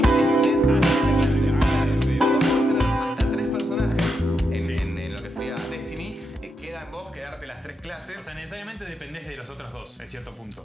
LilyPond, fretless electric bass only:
\new Staff \with { instrumentName = "Fretless electric bass" } { \clef bass \time 4/4 \key a \dorian \tempo 4 = 76 r8. c,16 r16 g,,4~ g,,16 c,16 r8. a,,16 r16 | r8. a,,16 r16 e,4~ e,16 a,,16 r8. a,,16 r16 | r8. d,16 r16 a,,4~ a,,16 d,16 r8. d,16 r16 | }